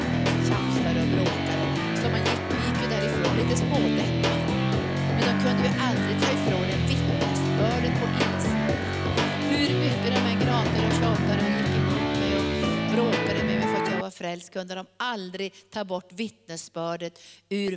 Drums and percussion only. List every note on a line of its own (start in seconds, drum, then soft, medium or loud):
0.01 ride medium
0.01 shaker medium
0.13 snare soft
0.13 shaker soft
0.26 snare loud
0.26 ride medium
0.26 shaker medium
0.51 kick medium
0.51 ride medium
0.51 shaker medium
0.64 shaker soft
0.75 kick loud
0.75 ride medium
0.75 shaker medium
1.01 ride medium
1.01 shaker medium
1.14 kick medium
1.25 snare loud
1.25 ride medium
1.25 shaker medium
1.51 ride medium
1.63 kick medium
1.63 shaker soft
1.76 ride medium
1.76 shaker medium
2.01 ride medium
2.01 shaker medium
2.14 shaker soft
2.25 snare loud
2.25 ride medium
2.25 shaker medium
2.50 kick loud
2.50 ride medium
2.50 shaker medium
2.64 shaker soft
2.75 ride medium
2.75 shaker medium
3.00 ride medium
3.00 shaker medium
3.12 kick medium
3.12 shaker soft
3.24 snare loud
3.24 ride medium
3.24 shaker medium
3.37 kick medium
3.50 ride medium
3.50 shaker medium
3.62 kick medium
3.62 shaker soft
3.74 ride medium
3.74 shaker medium
3.99 kick medium
3.99 ride medium
3.99 shaker medium
4.23 snare loud
4.23 ride loud
4.23 shaker medium
4.48 kick medium
4.48 ride medium
4.48 shaker medium
4.72 kick loud
4.72 ride medium
4.72 shaker medium
4.97 ride medium
4.97 shaker medium
5.10 kick medium
5.22 snare loud
5.22 ride medium
5.22 shaker medium
5.47 ride medium
5.47 shaker medium
5.59 kick medium
5.59 shaker soft
5.71 ride medium
5.71 shaker medium
5.96 ride medium
5.96 shaker loud
6.10 shaker soft
6.21 snare loud
6.21 ride medium
6.21 shaker medium
6.45 kick loud
6.45 ride medium
6.45 shaker medium
6.70 ride medium
6.70 shaker medium
6.95 ride medium
6.95 shaker medium
7.08 kick medium
7.21 snare loud
7.21 ride medium
7.21 shaker medium
7.45 ride medium
7.45 shaker medium
7.57 kick medium
7.57 shaker soft
7.71 ride loud
7.71 shaker medium
7.95 ride medium
7.95 shaker medium
8.08 shaker soft
8.20 snare loud
8.20 ride loud
8.20 shaker medium
8.33 snare soft
8.43 kick medium
8.43 ride medium
8.43 shaker medium
8.58 shaker soft
8.69 kick loud
8.69 ride medium
8.69 shaker medium
8.93 ride medium
8.93 shaker medium
9.06 kick medium
9.17 snare loud
9.17 ride medium
9.17 shaker medium
9.42 ride medium
9.42 shaker medium
9.54 kick medium
9.54 shaker soft
9.66 ride medium
9.66 shaker medium
9.91 ride medium
9.91 shaker medium
10.05 shaker soft
10.16 snare loud
10.16 ride medium
10.16 shaker medium
10.41 kick loud
10.41 ride medium
10.41 shaker medium
10.54 snare soft
10.54 shaker soft
10.65 snare medium
10.65 ride medium
10.65 shaker medium
10.78 snare medium
10.90 snare medium
10.90 ride medium
10.90 shaker medium
11.03 snare medium
11.15 high tom medium
11.15 ride medium
11.15 shaker medium
11.28 high tom medium
11.40 high tom medium
11.40 ride medium
11.40 shaker medium
11.53 mid tom medium
11.53 shaker soft
11.66 mid tom medium
11.66 ride medium
11.66 shaker medium
11.78 mid tom medium
11.90 mid tom medium
11.90 ride medium
11.90 shaker medium
12.02 mid tom medium
12.15 mid tom medium
12.15 ride loud
12.15 shaker medium
12.26 floor tom medium
12.39 floor tom medium
12.39 ride medium
12.39 shaker loud
12.52 floor tom medium
12.64 kick medium
12.64 closed hi-hat medium
12.88 closed hi-hat medium
13.12 snare medium
13.12 closed hi-hat medium
13.25 kick medium
13.37 kick medium
13.37 closed hi-hat medium
13.62 closed hi-hat medium
13.88 closed hi-hat medium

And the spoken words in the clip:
tjafsade och bråkade. Så man gick, gick ju därifrån lite smådeppad. Men de kunde ju aldrig ta ifrån en vittnesbördet på insidan. Hur mycket de än gnatade och tjatade och gick emot mig och bråkade med mig för att jag var frälst kunde de aldrig ta bort vittnesbördet ur